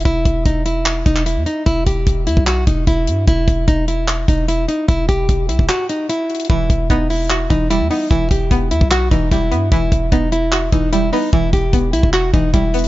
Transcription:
<<
  \new Staff \with { instrumentName = "Nylon-string guitar" } { \time 4/4 \key e \minor \tempo 4 = 149 e'4 dis'8 e'4 dis'8 e'8 dis'8 | e'8 g'4 e'8 fis'8 dis'8 e'4 | e'4 dis'8 e'4 dis'8 e'8 dis'8 | e'8 g'4 e'8 fis'8 dis'8 e'4 |
e'4 dis'8 e'4 dis'8 e'8 dis'8 | e'8 g'4 e'8 fis'8 dis'8 e'4 | e'4 dis'8 e'4 dis'8 e'8 dis'8 | e'8 g'4 e'8 fis'8 dis'8 e'4 | }
  \new Staff \with { instrumentName = "Synth pluck" } { \time 4/4 \key e \minor r1 | r1 | r1 | r1 |
e4 b4 fis'8 e8 g8 b8 | e4 b4 fis'8 e8 g8 b8 | e4 b4 fis'8 e8 g8 b8 | e4 b4 fis'8 e8 g8 b8 | }
  \new Staff \with { instrumentName = "808-style bass" } { \clef bass \time 4/4 \key e \minor e,,8 e,,8 e,,4. e,,8. e,16 r8 | e,,8 e,,8 e,,8 e,16 b,,8. e,,8 e,,8 g,8 | e,,8 e,,8 e,,4. e,,4 r8 | e,,8 e,,8 e,,8 b,,16 e,,16 r2 |
e,,8 e,,8 e,,4. e,,8. e,16 r8 | e,,8 e,,8 e,,8 e,16 b,,8. e,,8 e,,8 g,8 | e,,8 e,,8 e,,4. e,,4 r8 | e,,8 e,,8 e,,8 b,,16 e,,8. e,,8 e,,4 | }
  \new DrumStaff \with { instrumentName = "Drums" } \drummode { \time 4/4 <hh bd>8 <hh bd>8 <hh bd>8 hh8 <hc hh>8 <hh bd>16 hc16 hh8 hh8 | <hh bd>8 <hh bd>8 <hh bd>8 hh16 bd16 <hc hh>8 <hh bd>8 <hh bd>8 hh8 | <hh bd>8 <hh bd>8 <hh bd>8 hh8 <hc hh>8 <hh bd>8 hh8 hh8 | <hh bd>8 <hh bd>8 <hh bd>8 hh16 bd16 <hc hh>8 hh8 hh8 hh32 hh32 hh32 hh32 |
<hh bd>8 <hh bd>8 <hh bd>8 hho8 <hc hh>8 <hh bd>8 hh8 hho8 | <hh bd>8 <hh bd>8 <hh bd>8 hh16 bd16 <hc hh>8 <hh bd>8 <hh bd>8 hh8 | <hh bd>8 <hh bd>8 <hh bd>8 hh8 <hc hh>8 <hh bd>8 hh8 hho8 | <hh bd>8 <hh bd>8 <hh bd>8 hh16 bd16 <hc hh>8 <hh bd>8 <hh bd>8 <hh hho>32 hh32 hh16 | }
>>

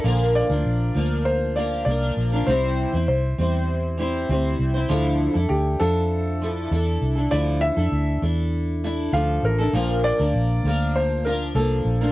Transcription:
<<
  \new Staff \with { instrumentName = "Felt piano" } { \time 4/4 \key d \minor \tempo 4 = 99 bes'8 d''4. c''8 d''8 d''4 | c''4 c''2~ c''8 r8 | r4 g'8 a'2 r8 | d''8 e''4 r4. f''8 bes'8~ |
bes'8 d''4. c''8 bes'8 a'4 | }
  \new Staff \with { instrumentName = "Steel-string acoustic guitar" } { \time 4/4 \key d \minor <bes, d f bes d' bes'>8. <f bes d' bes'>8. <f bes d' bes'>4 <f bes d' bes'>8 <f bes d' bes'>8. <f bes d' bes'>16 | <c g c' e' c''>8. <c' e' c''>8. <g c' e' c''>4 <g c' e' c''>8 <g c' e' c''>8. <c' e' c''>16 | <d f d' e' a'>8. <d' e' a'>8. <f d' e' a'>4 <f d' e' a'>8 <d' e' a'>8. <d' e' a'>16 | <d f d' e' a'>8. <d' e' a'>8. <d' e' a'>4 <d' e' a'>8 <f d' a'>8. <d' e' a'>16 |
<bes, d f bes d' bes'>8. <f bes d' bes'>8. <f bes d' bes'>4 <f bes d' bes'>8 <f bes d'>8. <f bes d' bes'>16 | }
  \new Staff \with { instrumentName = "Fingered electric bass" } { \clef bass \time 4/4 \key d \minor bes,,8. d,16 bes,,8 d,4. c,8 bes,,8 | c,8. e,16 c,8 e,4. d,8 c,8 | d,8. f,16 d,8 f,4. e,8 c,8 | d,8. f,16 d,8 e,4. d,8 a,,8 |
bes,,8. d,16 bes,,8 d,4. c,8 bes,,8 | }
>>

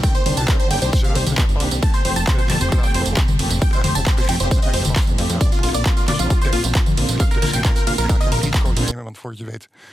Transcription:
<<
  \new Staff \with { instrumentName = "Supersaw synth" } { \time 4/4 \key f \mixolydian \tempo 4 = 134 g''16 c''16 c''16 a''16 c''16 c''16 g''16 c''16 c''16 f''16 c''16 r4 r16 | a''16 c''16 c''16 a''16 c''16 c''16 a''16 c''16 c''16 g''16 c''16 r4 r16 | g''16 c''16 c''16 a''16 c''16 c''16 g''16 c''16 c''16 ees''16 c''16 r4 r16 | d''16 f'16 f'16 d''16 f'16 f'16 d''16 f'16 f'16 c''16 f'16 r4 r16 |
f''16 bes'16 bes'16 g''16 bes'16 bes'16 f''16 bes'16 bes'16 ees''16 bes'16 r4 r16 | }
  \new Staff \with { instrumentName = "String section" } { \time 4/4 \key f \mixolydian <ees bes d' g'>8 <ees bes d' g'>8 <ees bes d' g'>8 <ees bes d' g'>16 <ees bes d' g'>8 <ees bes d' g'>8 r8. <ees bes d' g'>8 | <f a c' g'>8 <f a c' g'>8 <f a c' g'>8 <f a c' g'>16 <f a c' g'>8 <f a c' g'>8 r8. <f a c' g'>8 | <f a c' g'>8 <f a c' g'>8 <f a c' g'>8 <f a c' g'>16 <f a c' g'>8 <f a c' g'>8 r8. <f a c' g'>8 | <d bes c' f'>8 <d bes c' f'>8 <d bes c' f'>8 <d bes c' f'>16 <d bes c' f'>8 <d bes c' f'>8 r8. <d bes c' f'>8 |
<d bes c' f'>8 <d bes c' f'>8 <d bes c' f'>8 <d bes c' f'>16 <d bes c' f'>8 <d bes c' f'>8 r8. <d bes c' f'>8 | }
  \new Staff \with { instrumentName = "Analog synth bass" } { \clef bass \time 4/4 \key f \mixolydian r8 c,16 c,16 r8 g,,16 c,16 r8 c,16 c,16 r16 g,,16 c,16 c,16 | r8 f,,16 f,,16 r8 f,16 f,,16 r8 f,,16 f,,16 r16 c,16 f,,16 f,,16 | r8 f,,16 f,,16 r8 f,16 f,,16 r8 f,,16 f,,16 r16 f,16 f,16 f,16 | r8 bes,,16 bes,,16 r8 bes,16 bes,,16 r8 bes,,16 bes,,16 r16 f,16 bes,,16 bes,,16 |
r8 bes,,16 bes,,16 r8 bes,16 bes,,16 r8 bes,,16 bes,,16 r16 f,16 bes,,16 bes,,16 | }
  \new DrumStaff \with { instrumentName = "Drums" } \drummode { \time 4/4 <hh bd tamb>16 <hh tamb>16 <hho cymr toml>16 <hh tamb>16 <hc hh bd tamb>16 <hh tamb>16 <hho cymr>16 <hh tamb>16 <hh bd tamb>16 <hh tamb>16 <hho cymr>16 <hh tamb toml>16 <hc hh bd tamb>16 <hh tamb>16 <hho cymr>16 <hh tamb>16 | <hh bd tamb>16 <hh tamb>16 <hho cymr>16 <hh tamb>16 <hc hh bd tamb>16 <hh tamb>16 <hc hho cymr toml>16 <hh tamb>16 <hh bd tamb>16 <hh tamb>16 <hho cymr>16 <hh tamb>16 <hc hh bd tamb>16 <hh tamb toml>16 <hho cymr>16 <hh tamb>16 | <hh bd tamb>16 <hh tamb>16 <hho cymr toml>16 <hh tamb>16 <hc hh bd tamb>16 <hh tamb>16 <hho cymr>16 <hh tamb>16 <hh bd tamb>16 <hho tamb>16 <hho cymr>16 <hh tamb toml>16 <hc hh bd tamb>16 <hh tamb>16 <hho cymr>16 <hh tamb>16 | <hh bd tamb>16 <hh tamb>16 <hho cymr>16 <hh tamb>16 <hc hh bd tamb>16 <hh tamb>16 <hc hho cymr toml>16 <hh tamb>16 <hh bd tamb>16 <hh tamb>16 <hho cymr>16 <hh tamb>16 <hc hh bd tamb>16 <hh tamb toml>16 <hho cymr>16 <hh tamb>16 |
<hh bd tamb>16 <hh tamb>16 <hho cymr toml>16 <hh tamb>16 <hc hh bd tamb>16 <hh tamb>16 <hho cymr>16 <hh tamb>16 <hh bd tamb>16 <hh tamb>16 <hho cymr>16 <hh tamb toml>16 <hc hh bd tamb>16 <hh tamb>16 <hho cymr>16 <hh tamb>16 | }
>>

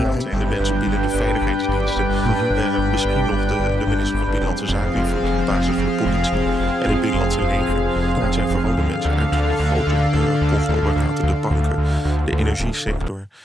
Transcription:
<<
  \new Staff \with { instrumentName = "Analog synth pad" } { \time 4/4 \key g \mixolydian \tempo 4 = 110 <g d' b' g''>1~ | <g d' b' g''>1 | <f c' aes' f''>1~ | <f c' aes' f''>1 |
<d d' a' f''>1~ | <d d' a' f''>1 | }
  \new Staff \with { instrumentName = "Detuned saw bass" } { \clef bass \time 4/4 \key g \mixolydian g,,16 r16 g,,16 r16 g,,16 r16 g,,16 r16 g,,16 r16 g,,16 r16 g,,16 r16 g,,16 g,,16 | g,,16 r16 g,,16 r16 g,,16 r16 g,,16 r16 g,,16 r16 g,,16 r16 g,,16 r16 g,,16 g,,16 | f,,16 r16 f,,16 r16 f,,16 r16 f,,16 r16 f,,16 r16 f,,16 r16 f,,16 r16 f,,16 f,,16 | f,,16 r16 f,,16 r16 f,,16 r16 f,,16 r16 f,,16 r16 f,,16 r16 f,,16 r16 f,,16 f,,16 |
d,16 r16 d,16 r16 d,16 r16 d,16 r16 d,16 r16 d,16 r16 d,16 r16 d,16 d,16 | d,16 r16 d,16 r16 d,16 r16 d,16 r16 d,16 r16 d,16 r16 d,,16 r16 d,,16 d,,16 | }
>>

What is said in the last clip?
Ja, dat zijn de mensen binnen de veiligheidsdiensten. Mm -hmm. misschien nog de, de minister van Binnenlandse Zaken, die de basis van de politie en het Binnenlandse leger. Ja. Het zijn vooral de mensen uit de grote uh, conglomeraten, de banken, de energiesector.